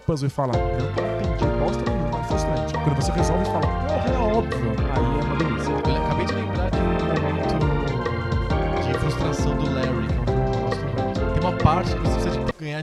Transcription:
0.52 F1 A3 C4 F4 A4 C5 F5, kick, closed hi-hat
0.80 G1 E5 A5, closed hi-hat
0.96 A1 F4 A4 C5 D5 D#5 G5, cross-stick, closed hi-hat
1.03 E5
1.24 C5 F5, kick, closed hi-hat
1.41 A#1 A#2 A#3 F4 G#4 A#4 D5, kick, closed hi-hat
1.68 C2, cross-stick, closed hi-hat
1.86 A#1 D5 G#5, kick, cross-stick, closed hi-hat
2.13 F5 A#5, closed hi-hat
2.30 D#2 D#3 A#3 D#4 F4 G4 A#4 D#5, kick, closed hi-hat
2.38 G4
2.56 D2 F5 A#5, closed hi-hat
2.74 D#2 D5 F5 G5 A#5, cross-stick, closed hi-hat
3.01 A#4 D5 D#5 G5, kick, closed hi-hat
3.18 F2 A3 F4 G4 A4 D#5 A5, kick, closed hi-hat
3.45 G2 A4 D#5 G5 A5, cross-stick, closed hi-hat
3.62 F2 C5 F5 G5 C6, kick, cross-stick, closed hi-hat
3.89 D5 D#5 G5 A5, closed hi-hat
4.07 F2 A3 C4 F4 A4 C5, kick, closed hi-hat
4.33 D2, closed hi-hat
4.51 C2, cross-stick, closed hi-hat
4.78 D4 F4 G#4, kick, closed hi-hat
4.87 cross-stick
4.95 A#1 A#2 G#3 C4 D4 F4 G#4 A#4, kick, closed hi-hat
5.22 C2, cross-stick, closed hi-hat
5.36 D2 A#4, closed hi-hat
5.40 cross-stick
5.64 D4 F4 G#4 A#4, closed hi-hat
5.83 D#2 D#3 G3 A#3 D#4 G4 A#4, kick, closed hi-hat
6.10 F2, closed hi-hat
6.29 G2, cross-stick, closed hi-hat
6.55 kick, closed hi-hat
6.65 cross-stick
6.72 F2 G3 A3 C4 D#4 F4 G4 A4, kick, closed hi-hat
6.99 D#2, cross-stick, closed hi-hat
7.16 F2, cross-stick, closed hi-hat
7.42 C2 A3 D#4 F4 G4, closed hi-hat
7.60 D2 D3 F3 A#3 D4 F4 A#4, kick, closed hi-hat
7.88 A#1 F4 C5, closed hi-hat
8.05 F1, cross-stick, closed hi-hat
8.32 kick, closed hi-hat
8.42 cross-stick
8.50 D#2 D#3 F3 G3 C#4 D#4 F4 G4 C#5, kick, closed hi-hat
8.76 F2, cross-stick, closed hi-hat
8.86 C#4 G4 A#4
8.94 B1, cross-stick, closed hi-hat
9.20 C4 C#4 D#4 F4 A4, closed hi-hat
9.25 A4
9.38 C2 C3 F3 A3 C4 F4 A4, kick, closed hi-hat
9.65 E2, closed hi-hat
9.83 D2, cross-stick, closed hi-hat
10.09 kick, closed hi-hat
10.18 cross-stick
10.27 C2 C3 E3 G3 C4 E4 G4, kick, closed hi-hat
10.53 A1, cross-stick, closed hi-hat
10.71 G1, cross-stick, closed hi-hat
10.96 G3 C4 E4 G4, closed hi-hat
11.15 F1 F3 A3 C4 F4 G#4, kick, closed hi-hat
11.22 A4
11.42 A1, closed hi-hat
11.60 A#1, cross-stick, closed hi-hat
11.87 C4 D#4 A4, kick, closed hi-hat
11.96 cross-stick
12.05 A1 A2 G3 A3 C4 D#4 F4 G4, kick, closed hi-hat
12.12 A4
12.31 C2, cross-stick, closed hi-hat
12.48 closed hi-hat

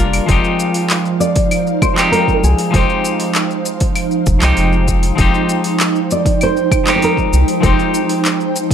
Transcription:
Already playing: G3 A#3 D4 F4 A#4 D5 F5
0.00 F1
0.13 open hi-hat, claves, shaker
0.26 F1 F3 G#3 C4 D#4 C5 F5, kick, open hi-hat, shaker
0.32 G4
0.44 shaker
0.60 shaker
0.74 open hi-hat, shaker
0.90 clap, open hi-hat, shaker
1.05 shaker
1.20 D5, shaker
1.36 kick, open hi-hat, shaker
1.51 open hi-hat, claves, shaker
1.67 shaker
1.82 C5, kick, claves, shaker
1.94 F3 G#3 C4, clap, open hi-hat, shaker
1.98 D#4 G4
2.12 A#4, open hi-hat, shaker
2.28 kick, shaker
2.36 A#4
2.43 C2 G#4, shaker
2.58 open hi-hat, shaker
2.71 F1 F3 G#3 C4, kick, open hi-hat, shaker
2.75 D#4 G4 C5
2.90 shaker
3.05 shaker
3.20 open hi-hat, shaker
3.35 clap, open hi-hat, shaker
3.51 shaker
3.65 shaker
3.80 kick, open hi-hat, shaker
3.95 open hi-hat, claves, shaker
4.11 shaker
4.26 F1, kick, shaker
4.39 C2 F3 G#3 C4, clap, open hi-hat, shaker
4.43 D#4 G4
4.57 F1, open hi-hat, shaker
4.72 shaker
4.88 kick, shaker
5.03 open hi-hat, shaker
5.16 F1 F3 G#3 C4 G5, kick, open hi-hat, shaker
5.20 D#4 G4
5.34 shaker
5.49 shaker
5.64 open hi-hat, shaker
5.80 clap, open hi-hat, shaker
5.96 shaker
6.11 D5, shaker
6.26 kick, open hi-hat, shaker
6.41 C5, open hi-hat, claves, shaker
6.57 shaker
6.72 kick, claves, shaker
6.84 F3 G#3 C4, clap, open hi-hat, shaker
6.88 D#4 G4
6.96 C5
7.02 A#4, open hi-hat, shaker
7.17 kick, shaker
7.33 C2, shaker
7.48 open hi-hat, shaker
7.61 F1 F3 G#3 C4, kick, open hi-hat, shaker
7.65 D#4 G4 C5
7.79 shaker
7.94 shaker
8.09 open hi-hat, shaker
8.25 clap, open hi-hat, shaker
8.41 shaker
8.56 shaker
8.71 kick

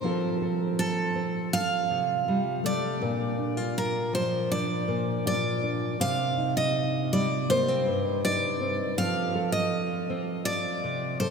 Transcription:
Already playing: C5
0.04 F3 C4 F4 A4
0.42 A4
0.79 A4
1.15 C4
1.53 F4 F5
1.90 C3
2.28 G3
2.64 A3 D5
3.02 A#2 D4
3.39 D4
3.57 F4
3.78 A#4
4.13 F3 C5
4.51 D4 D5
4.88 A#2
5.26 F4 D5
5.63 D4
6.00 C3 C4 F5
6.38 D#4
6.57 D#5
7.12 G3 D5
7.50 A#3 C5
7.68 C4
7.86 G2
8.25 D#4 D5
8.61 C4
8.98 F3 C4 F4 A4 F5
9.35 A4
9.52 D#5
10.10 C4
10.45 F4 D5
10.84 C3
11.20 A4 C5

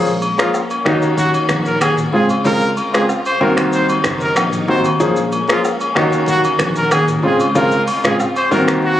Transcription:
Already playing: A#1 G#3 A#3 C#4
0.06 shaker
0.22 high agogo, shaker
0.38 F3 A#3 C#4 F4 G#4, finger snap, cross-stick, shaker
0.54 low woodblock, shaker
0.70 high agogo, shaker
0.85 D#2 D#3 A#3 C#4 D#4 F#4, finger snap, kick, cross-stick
1.02 shaker
1.17 F#4, kick, shaker
1.34 high agogo, shaker
1.49 A#1, finger snap, kick, cross-stick, shaker
1.66 A#4, shaker
1.81 D#2 G#4, finger snap, cross-stick, high agogo, low woodblock, shaker
1.97 mid tom, shaker
2.13 C#2 C#3 G#3 C4 F4 G#4, mid tom
2.29 high agogo, shaker
2.45 C#3 G#3 C4 F4 A#4, kick, shaker
2.61 shaker
2.77 high agogo, shaker
2.93 C#3 G#3 C4 F4 G#4, finger snap, cross-stick, shaker
3.09 low woodblock, shaker
3.25 C5, high agogo, shaker
3.40 C2 C3 D#3 F#3 A#3 C4 D#4 F#4 A#4, kick
3.57 finger snap, cross-stick, shaker
3.73 C5, shaker
3.89 high agogo, shaker
4.04 F#1, finger snap, kick, cross-stick, shaker
4.21 A#4, shaker
4.36 A#1, finger snap, cross-stick, high agogo, low woodblock, shaker
4.52 mid tom, shaker
4.68 D#2 D#3 A#3 C4 F#4 C5, kick, mid tom
4.84 high agogo, shaker
5.00 A#1 F3 G#3 A#3 C#4 G#4, kick, shaker
5.16 shaker
5.32 high agogo, shaker
5.48 F3 A#3 C#4 F4 G#4, finger snap, cross-stick, shaker
5.64 low woodblock, shaker
5.80 high agogo, shaker
5.95 D#2 D#3 A#3 C#4 D#4 F#4, finger snap, kick, cross-stick
6.12 shaker
6.28 F#4, kick, shaker
6.44 high agogo, shaker
6.59 A#1, finger snap, kick, cross-stick, shaker
6.76 A#4, shaker
6.91 D#2 G#4, finger snap, cross-stick, high agogo, low woodblock, shaker
7.08 mid tom, shaker
7.23 C#2 C#3 G#3 C4 F4 G#4, mid tom
7.40 high agogo, shaker
7.55 C#3 G#3 C4 F4 A#4, kick, shaker
7.72 shaker
7.87 open hi-hat, high agogo, shaker
8.04 C#3 G#3 C4 F4 G#4, finger snap, cross-stick, mid tom, shaker
8.20 low woodblock, shaker
8.36 C5, high agogo, shaker
8.51 C2 C3 D#3 A#3 C4 D#4 F#4 A#4, kick, shaker
8.68 finger snap, cross-stick, shaker
8.84 F#4

